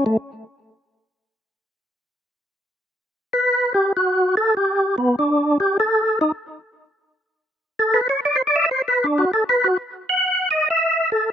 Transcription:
tonewheel organ
0.06 A3
3.33 B4
3.74 G4
3.97 F#4
4.37 A4
4.57 G4
4.98 B3
5.19 D4
5.60 G4
5.80 A4
6.21 D#4
7.79 A4
7.94 B4
8.09 C#5
8.25 D5
8.36 C5
8.47 D5
8.56 E5
8.71 C5
8.88 B4
9.04 D4
9.18 F#4
9.34 A4
9.49 B4
9.64 F#4
10.09 F#5
10.51 D#5
10.70 E5
11.12 A4

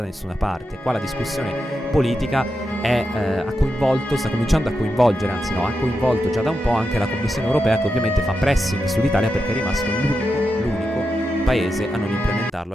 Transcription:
cello
Already playing: C#3 G#3 E4
0.18 E3 F#4
0.68 C#3 E3 G#3 G#4
1.71 C#5
2.20 D#2 G#3 C5
2.67 G#4
3.15 A4
3.60 C#2 G#3 C#4 G#4
4.57 F#4
5.03 D#2 B3 G#4
5.99 A4
6.47 E2 G#3 B4
7.39 E5
7.88 F#2 F#3 B3 D#5
8.34 B4
8.81 C#5
9.27 E2 G#3 B4
10.21 A4
10.65 G#3 C#4 E4
11.59 F#4
12.05 B2 B3 G#4

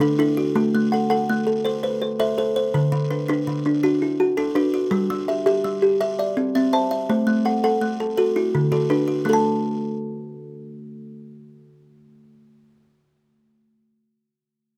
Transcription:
kalimba
Already playing: D3 A4
0.00 D3 D4 A4
0.19 D4 E4 A4
0.37 F#4
0.55 A3 F#4
0.75 A3
0.92 A4 F#5
1.10 A4 F#5
1.29 A3
1.47 A4
1.65 A4 C5
1.83 B4 C5
2.02 C5
2.20 A4 C5 E5
2.38 A4 C5
2.56 C5
2.74 D3 A4
2.92 D3
3.10 D4 B4
3.28 D4 B4
3.47 D3
3.66 D4
3.83 D4 F#4
4.02 E4
4.20 F#4
4.37 D4 F#4 A4
4.55 D4 F#4 B4
4.74 F#4
4.91 G3 D4
5.10 G3
5.28 G4 E5
5.46 G4 E5
5.64 G3
5.82 G4
6.01 G4 E5
6.19 D5 E5
6.37 C4
6.55 C4 E5
6.73 C5 E5 A5
6.91 E5
7.09 A3 C5
7.27 A3
7.45 A4 F#5
7.64 A4 F#5
7.81 A3
8.00 A4
8.18 F#4 A4
8.36 E4 F#4
8.55 D3
8.72 D3 F#4 A4
8.90 D4 F#4 B4
9.08 F#4
9.25 A3 D4
9.29 A4
9.33 A5

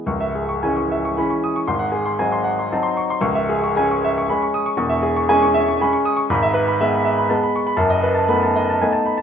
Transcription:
grand piano
0.06 C#1 C#2 C#6
0.21 E5
0.35 G#4
0.49 C#6
0.63 E3 G#3 C#4 G#5
0.77 C#6
0.91 E5
1.05 C#6
1.17 E3 G#3 C#4 B5
1.30 C#6
1.44 D#6
1.56 C#6
1.68 G#1 G#2 C6
1.79 F#5
1.92 G#4
2.05 C6
2.19 F#3 C4 D#4 G#5
2.32 C6
2.44 F#5
2.59 C6
2.72 F#3 C4 D#4 A5
2.83 C6
2.97 C#6
3.10 C6
3.21 C#1 C#2 C#6
3.35 E5
3.49 G#4
3.64 C#6
3.77 G#3 C#4 G#5
3.91 C#6
4.04 E5
4.18 C#6
4.29 G#3 C#4 B5
4.42 C#6
4.54 D#6
4.66 C#6
4.77 E1 E2 C#6
4.89 E5
5.03 G#4
5.16 C#6
5.29 G#3 C#4 G#5
5.42 C#6
5.54 E5
5.68 C#6
5.81 G#3 C#4 B5
5.93 C#6
6.05 D#6
6.17 C#6
6.30 G#1 G#2 B5
6.43 E5
6.54 B4
6.67 B5
6.81 G#3 B3 E5
6.94 B5
7.05 E5
7.18 B5
7.29 G#3 B3 A5
7.43 B5
7.56 C#6
7.67 B5
7.77 F#1 F#2 A5
7.90 D#5
8.03 B4
8.15 A5
8.28 A3 B3 D#4 B5
8.42 A5
8.56 D#5
8.70 A5
8.82 A3 B3 D#4 G#5
8.92 A5
9.06 B5
9.18 A5

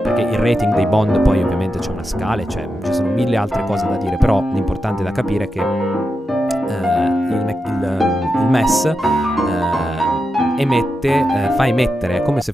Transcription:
upright piano
0.05 A#1 A#2 D5
0.34 C5
0.39 F3 A#3 D4 D5
0.60 F5
0.72 D#2 D#3 A#3 G4 D#5
1.07 F1 F2 D#3 A3 F#4 D5
1.29 C5
1.43 A#1 A#2 A#4
1.78 D#1 D#2
2.13 D1 D2
2.48 D#1 D#2
2.83 F2 D5
3.05 C5
3.18 F3 C4 A4
3.51 G2 E5
3.72 F5
3.85 E3 C4 A#4
4.07 G5
4.20 C3
4.53 E3 C#4 A#4
4.87 G2
5.23 E3 C#4 A#4
5.58 G2 C5
5.80 A#4
5.93 E3 C4 G4
6.28 C3 D5
6.49 E5
6.62 G3 C4 A#4
6.83 F5
6.95 F2
7.30 F3 C4 A4
7.64 C2
8.00 F3 C4 A4 G5
8.22 A5
8.34 C3
8.63 A#5
8.69 F3 D#4 C5
8.99 C6
9.03 D2 A#5
9.24 D6
9.37 F3 D4 A#4 C6
9.62 A#5
9.73 D#2 C6
10.00 A#5
10.06 G3 C4 G4
10.34 G#5
10.38 E2 G5
10.69 A#5
10.74 E3 C#4 A#4
11.07 F2 A5
11.29 G5
11.43 D#3 D4 G4 F5
11.65 C5
11.77 A#2 D5
12.07 C5
12.13 D3 A#3 F4 D5
12.36 F5

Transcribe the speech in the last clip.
perché il rating dei bond poi ovviamente c'è una scala, cioè, ci sono mille altre cose da dire, però l'importante da capire è che uh, il, il, um, il, MES uh, emette, fa emettere, come se